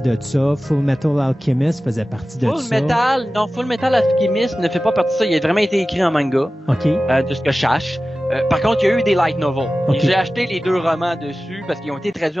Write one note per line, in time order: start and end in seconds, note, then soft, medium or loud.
0.00 0.65 C2 medium
0.00 0.35 D#3 soft
0.00 2.95 A#3 medium
0.00 2.73 C4 medium
0.00 1.42 D#4 medium
0.00 0.68 G#4 medium
0.00 2.45 A#4 medium
0.00 1.40 C5 medium
0.00 1.37 F5 medium
0.00 2.44 G5 medium
0.08 0.67 G2 soft
0.36 0.68 D#3 soft
0.63 3.80 D#2 medium
0.63 2.74 G4 medium
0.63 4.26 D#5 medium
0.92 2.22 G3 medium
1.17 1.66 F3 soft
1.43 1.94 A#2 soft
1.67 2.47 F3 medium
1.95 3.26 A#2 soft
2.23 6.13 G3 soft
2.48 2.99 F3 soft
2.74 4.51 C4 soft
2.74 3.81 F4 medium
2.74 3.78 G4 medium
2.74 3.80 A#4 medium
3.00 3.52 F3 soft
3.27 3.81 A#2 soft
3.53 3.81 F3 soft
3.53 3.94 C#5 medium
3.78 6.74 G#2 medium
3.78 6.74 G4 medium
3.78 6.71 G#4 medium
3.78 4.75 C5 loud
4.01 6.19 D#3 medium
4.27 5.95 G#3 medium
4.27 4.67 D#5 medium
4.52 4.98 C4 medium
4.52 4.92 F5 loud
4.75 5.22 D#4 medium
4.75 6.72 C5 medium
4.75 6.70 D#5 medium
4.75 6.73 G5 loud
5.00 5.45 C4 medium
5.24 5.71 D#4 medium
5.46 7.68 C4 medium
5.72 9.62 D#4 medium
5.72 7.39 F5 loud
5.96 6.45 G#3 medium
6.20 6.73 D#3 medium
6.46 7.44 G#3 soft
6.71 9.63 F2 medium
6.71 8.65 G#4 medium
6.71 8.14 C5 medium
6.71 8.64 D#5 loud
6.95 9.10 C3 medium
7.22 8.85 F3 medium
7.45 10.08 G#3 medium
7.69 8.14 C4 medium
7.92 8.39 F4 medium
8.15 8.64 C4 medium
8.15 8.65 C5 medium
8.39 10.61 F4 medium
8.39 8.79 C#5 medium
8.65 12.13 C4 medium
8.65 10.88 G#4 medium
8.65 9.60 C5 medium
8.65 9.63 D#5 loud
8.86 9.34 F3 medium
9.11 9.62 C3 medium
9.35 9.85 F3 soft
9.59 12.13 A#2 medium
9.59 12.13 C5 medium
9.59 11.62 C#5 medium
9.59 10.63 F5 loud
9.86 12.07 F3 medium
10.09 11.83 G#3 medium
10.37 12.13 C#4 medium
10.62 11.12 F4 medium
10.62 11.62 F5 medium
10.62 12.13 G#5 medium
10.62 12.13 C6 loud
10.89 11.36 G#4 medium
11.13 11.60 F4 medium
11.37 12.13 G#4 medium
11.61 12.13 F4 medium
11.61 12.13 C#5 medium
11.61 12.13 F5 medium
11.61 12.13 A#5 medium
11.84 12.13 G#3 medium
12.09 12.13 F3 soft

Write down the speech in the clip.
de ça, Full Metal Alchemist faisait partie de ça. Full Metal, non, Full Metal Alchemist ne fait pas partie de ça. Il a vraiment été écrit en manga. OK. Euh, de ce que je. Euh, par contre, il y a eu des light novels. J'ai acheté les deux romans dessus parce qu'ils ont été traduits